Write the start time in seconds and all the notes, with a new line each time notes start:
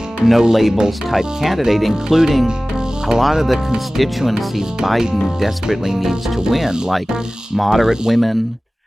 Already playing: E2 A3
0.17 E3 G3 B3 C#4, high bongo, high conga, high timbale, long guiro
0.38 E2, high conga, high timbale
0.59 D2 E3 G3 B3 C#4, high bongo, low bongo, high conga, high timbale, short guiro
0.80 high bongo, high conga, low timbale, short guiro
1.01 D3 F3 A3 C4 F4, high bongo, high conga, high timbale, long guiro
1.22 D4, high bongo, high conga
1.43 D3 F3 A3 C4 F4, high bongo, high conga, high timbale, short guiro
1.64 A1 D#4, high bongo, high conga, high timbale, short guiro
1.85 D3 F3 A3 C4 D4, high bongo, high conga, long guiro
2.07 C4, high conga, high timbale
2.27 F1 D3 F3 A3 C4, high bongo, low bongo, high conga, high timbale, low timbale, short guiro
2.48 high bongo, high conga, short guiro
2.69 D#3 G3 A3 C4, high bongo, high conga, high timbale, long guiro
2.90 D4, high bongo, high conga
3.10 D#3 G3 A3 C4, high bongo, high conga, high timbale, short guiro
3.32 C2 C4, high bongo, high conga, short guiro
3.53 D#3 G3 A3 D4, high bongo, high conga, high timbale, long guiro
3.74 C2, high conga, high timbale
3.89 D#3
3.94 A#1 D#3 F3 G3 A3 C4, high bongo, low bongo, high conga, high timbale, low timbale, short guiro
4.16 high bongo, high conga, short guiro
4.36 D3 F3 G3 A3 C4, high bongo, high timbale, long guiro
4.58 A3, high bongo, high conga
4.78 D3 F3 A3 C4, high bongo, high conga, high timbale, short guiro
4.99 F2 C4, high bongo, high conga, high timbale, short guiro
5.20 D3 F3 A3 D4, high bongo, high conga, long guiro
5.42 high conga, high timbale
5.62 A#1 D3 F3 A3 D4, high bongo, low bongo, high conga, high timbale, short guiro
5.83 A#3, high bongo, high conga, short guiro
6.04 A#1 F3 A3 A#3, low bongo, high conga, high timbale, long guiro
6.25 A#1 F3 A3 A#3, low bongo, high conga, high timbale, long guiro
6.45 A#1 F3 A3 A#3, low bongo, high conga, high timbale, long guiro
7.09 A#1 F3 A3 A#3, low bongo, high conga, high timbale, long guiro
7.72 A#1 D3 F3 A3 C4, low bongo, low conga, low timbale, long guiro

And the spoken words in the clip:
no labels type candidate, including a lot of the constituencies Biden desperately needs to win, like moderate women,